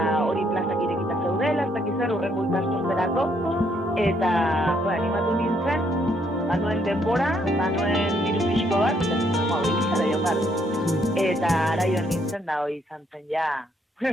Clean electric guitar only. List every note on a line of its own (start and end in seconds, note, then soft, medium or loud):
0.05 0.34 A#4 loud
0.35 0.66 G#4 medium
0.67 0.97 G#4 medium
0.97 2.17 G4 medium
2.53 2.84 G4 medium
2.84 3.14 F4 medium
3.15 3.44 F4 medium
3.45 4.05 F4 medium
4.06 4.67 F4 medium
4.68 4.98 C5 medium
4.98 6.80 A#4 medium
7.47 7.77 G4 medium
7.78 7.83 F4 medium
7.95 8.41 A4 medium
8.40 8.70 F4 medium
8.71 9.02 G4 medium
9.01 9.33 A4 medium
9.34 9.64 A#4 medium
9.64 11.76 C5 medium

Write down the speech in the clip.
hori plazak irekita zeudela, ez dakiz zer, urrengo ikasturterako, eta, jo, animatu nintzen, banuen denbora, banuen diru pixko bat, eta esan duen, mo, ibizara joan behar dut. Hm. Eta araioan nintzen da hori izan zen ja.